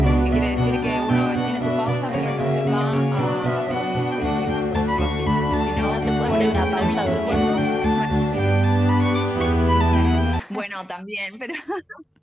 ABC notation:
X:1
M:4/4
L:1/16
Q:1/4=116
K:Bm
V:1 name="Violin"
d2 e2 f g a2 g2 f2 e2 d2 | c d e2 f d c2 d2 e2 f3 g | f2 g2 a b c'2 b2 a2 g2 f2 | e f g2 a f e2 f2 g2 a3 z |
g2 a2 b c' d'2 c'2 b a g f g a |]
V:2 name="Violin section"
F2 F2 F2 F2 F2 F2 F2 F2 | F2 F2 F2 F2 F2 F2 F2 F2 | F2 F2 F2 F2 F2 F2 F2 F2 | E2 E2 E2 E2 F2 F2 F2 F2 |
G16 |]
V:3 name="Violin section"
D2 D2 D2 D2 D2 D2 D2 D2 | C2 C2 C2 C2 D2 D2 D2 D2 | D2 D2 D2 D2 D2 D2 D2 D2 | C2 C2 C2 C2 D2 D2 D2 D2 |
D8 E8 |]
V:4 name="Viola section"
B,2 B,2 B,2 B,2 B,2 B,2 B,2 B,2 | ^A,2 A,2 A,2 A,2 B,2 B,2 B,2 B,2 | A,2 A,2 A,2 A,2 A,2 A,2 A,2 A,2 | A,2 A,2 A,2 A,2 A,2 A,2 A,2 A,2 |
B,16 |]
V:5 name="Harpsichord"
[B,DF]16 | [^A,CF]8 [B,DF]8 | [A,DF]16 | [A,CE]8 [A,DF]8 |
[B,DG]8 [B,EG]8 |]
V:6 name="Harpsichord" clef=bass
B,,2 B,,2 B,,2 B,,2 B,,2 B,,2 B,,2 B,,2 | C,2 C,2 C,2 C,2 B,,2 B,,2 B,,2 B,,2 | D,,2 D,,2 D,,2 D,,2 D,,2 D,,2 D,,2 D,,2 | E,,2 E,,2 E,,2 E,,2 D,,2 D,,2 D,,2 D,,2 |
G,,8 E,,8 |]
V:7 name="Cello section" clef=bass
B,,2 B,,2 B,,2 B,,2 B,,2 B,,2 B,,2 B,,2 | C,2 C,2 C,2 C,2 B,,2 B,,2 B,,2 B,,2 | D,,2 D,,2 D,,2 D,,2 D,,2 D,,2 D,,2 D,,2 | E,,2 E,,2 E,,2 E,,2 D,,2 D,,2 D,,2 D,,2 |
G,,8 E,,8 |]